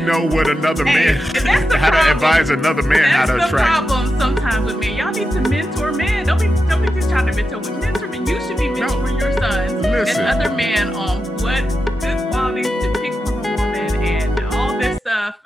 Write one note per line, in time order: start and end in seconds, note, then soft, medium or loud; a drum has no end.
0.00 2.28 E3 medium
0.00 0.75 F#3 medium
0.00 12.28 F#3 medium
0.00 0.75 B3 medium
0.00 12.28 B3 medium
0.00 0.76 C#4 medium
0.00 2.28 C#4 medium
0.00 0.77 E4 medium
0.00 12.28 F#4 medium
0.00 0.78 B4 medium
0.13 cabasa medium
0.31 0.42 F#1 medium
0.31 cabasa soft
0.45 cross-stick medium
0.45 cabasa soft
0.62 cabasa soft
0.75 0.91 F#3 medium
0.75 0.92 B3 medium
0.75 0.92 C#4 medium
0.75 0.92 E4 medium
0.75 0.93 B4 medium
0.75 kick medium
0.75 cabasa medium
0.94 cabasa soft
1.07 kick loud
1.07 cabasa soft
1.25 cabasa soft
1.38 1.97 F#1 medium
1.38 cabasa medium
1.56 cabasa soft
1.70 cabasa soft
1.87 cross-stick medium
2.01 2.15 F#1 medium
2.01 cabasa medium
2.18 cabasa soft
2.29 2.46 G#1 medium
2.29 7.28 D#3 medium
2.29 3.21 G#3 medium
2.29 7.28 G#3 medium
2.29 3.22 B3 medium
2.29 3.23 D#4 medium
2.29 kick loud
2.29 cabasa soft
2.34 3.23 F#4 medium
2.34 3.24 B4 medium
2.64 cabasa medium
2.81 2.92 G#1 medium
2.81 cabasa soft
2.95 cross-stick medium
2.95 cabasa soft
3.12 cabasa soft
3.23 4.46 G#3 medium
3.23 4.47 B3 medium
3.23 4.48 D#4 medium
3.23 kick loud
3.23 cabasa medium
3.28 4.49 F#4 medium
3.28 4.49 B4 medium
3.44 cabasa soft
3.57 kick loud
3.57 cabasa soft
3.75 cabasa soft
3.88 4.47 G#1 loud
3.88 cabasa medium
4.06 cabasa soft
4.20 cabasa soft
4.37 cross-stick medium
4.50 4.65 G#1 loud
4.50 4.78 G#3 medium
4.50 4.79 B3 medium
4.50 4.79 D#4 medium
4.50 4.80 F#4 medium
4.50 4.80 B4 medium
4.50 cabasa medium
4.69 cabasa soft
4.80 4.96 G#1 medium
4.80 5.71 G#3 medium
4.80 5.72 B3 medium
4.80 5.73 D#4 medium
4.80 kick loud
4.80 cabasa soft
4.84 5.74 F#4 medium
4.84 5.74 B4 medium
5.14 cabasa medium
5.30 5.42 G#1 medium
5.30 cabasa soft
5.45 cross-stick medium
5.45 cabasa soft
5.62 cabasa soft
5.75 5.91 G#3 medium
5.75 5.92 B3 medium
5.75 5.92 D#4 medium
5.75 5.92 F#4 medium
5.75 5.93 B4 medium
5.75 kick medium
5.75 cabasa medium
5.93 cabasa soft
6.07 kick loud
6.07 cabasa soft
6.24 6.57 D#2 medium
6.24 cabasa soft
6.39 cabasa medium
6.56 7.28 C#2 medium
6.56 cabasa soft
6.70 cabasa soft
6.87 cross-stick medium
7.00 7.28 G#3 medium
7.00 7.29 B3 medium
7.00 7.29 D#4 medium
7.00 7.30 F#4 medium
7.00 7.30 C#5 loud
7.00 cabasa medium
7.18 cabasa soft
7.30 7.46 F#1 loud
7.30 12.28 E3 medium
7.30 8.21 F#3 medium
7.30 8.22 B3 medium
7.30 8.23 C#4 medium
7.30 12.28 C#4 medium
7.30 kick loud
7.30 cabasa soft
7.34 8.24 E4 medium
7.34 8.24 B4 medium
7.64 cabasa medium
7.81 7.92 F#1 medium
7.81 cabasa soft
7.95 cross-stick medium
7.95 cabasa soft
8.12 cabasa soft
8.23 9.46 F#3 medium
8.23 9.47 B3 medium
8.23 9.48 C#4 medium
8.23 kick loud
8.23 cabasa medium
8.27 9.49 E4 medium
8.27 8.56 A#4 medium
8.27 9.49 C#5 medium
8.44 cabasa soft
8.57 9.21 B4 medium
8.57 kick loud
8.57 cabasa soft
8.75 cabasa soft
8.89 9.47 F#1 loud
8.89 cabasa medium
9.06 cabasa soft
9.20 9.83 C#5 medium
9.20 cabasa soft
9.37 cross-stick medium
9.49 9.65 F#1 loud
9.49 9.78 F#3 medium
9.49 9.79 B3 medium
9.49 9.79 C#4 medium
9.49 9.79 E4 medium
9.49 9.80 B4 medium
9.49 cabasa medium
9.69 cabasa soft
9.79 9.96 F#1 loud
9.79 10.71 F#3 medium
9.79 10.72 B3 medium
9.79 10.73 C#4 medium
9.79 kick loud
9.79 cabasa soft
9.84 10.73 E4 medium
9.84 10.74 B4 medium
9.84 10.14 D#5 medium
10.14 10.73 E5 loud
10.14 cabasa medium
10.31 10.42 F#1 medium
10.31 cabasa soft
10.45 cross-stick medium
10.45 cabasa soft
10.62 cabasa soft
10.75 10.91 F#3 medium
10.75 10.92 B3 medium
10.75 10.92 C#4 medium
10.75 10.93 E4 medium
10.75 10.93 B4 medium
10.75 kick medium
10.75 cabasa medium
10.93 cabasa soft
11.07 kick loud
11.07 cabasa soft
11.24 cabasa soft
11.39 11.97 F#1 loud
11.39 cabasa medium
11.56 cabasa soft
11.70 cabasa soft
11.87 cross-stick medium
12.01 12.15 F#1 loud
12.01 12.31 E4 medium
12.01 cabasa medium
12.18 cabasa soft
12.29 12.46 G#1 loud
12.29 14.98 D#3 medium
12.29 14.98 F#3 medium
12.29 13.21 G#3 medium
12.29 14.98 G#3 medium
12.29 13.22 B3 medium
12.29 14.98 B3 medium
12.29 13.23 D#4 medium
12.29 14.80 F#4 medium
12.29 kick loud
12.29 cabasa soft
12.33 12.65 F#4 medium
12.33 13.23 F#4 medium
12.33 13.24 B4 medium
12.63 12.95 B4 loud
12.63 cabasa medium
12.80 12.92 G#1 medium
12.80 cabasa soft
12.95 13.44 B4 medium
12.95 cross-stick medium
12.95 cabasa soft
13.12 cabasa soft
13.23 14.46 G#3 medium
13.23 14.47 B3 medium
13.23 14.48 D#4 medium
13.23 kick medium
13.23 cabasa medium
13.28 14.49 F#4 medium
13.28 14.49 B4 medium
13.43 13.57 G#4 loud
13.43 cabasa soft
13.57 14.16 G#4 medium
13.57 kick loud
13.57 cabasa soft
13.75 cabasa soft
13.89 14.47 G#1 medium
13.89 cabasa medium
14.06 cabasa soft
14.20 cabasa soft
14.37 cross-stick medium
14.50 14.65 G#1 medium
14.50 14.78 G#3 medium
14.50 14.79 B3 medium
14.50 14.79 D#4 medium
14.50 14.79 F#4 medium
14.50 14.83 G#4 medium
14.50 14.80 B4 medium
14.50 cabasa medium
14.69 cabasa soft
14.80 14.96 G#1 loud
14.80 14.98 G#3 medium
14.80 14.98 B3 medium
14.80 14.98 D#4 medium
14.80 14.91 F#4 loud
14.80 14.98 G#4 medium
14.80 kick loud
14.80 cabasa soft
14.84 14.98 F#4 medium
14.84 14.98 B4 medium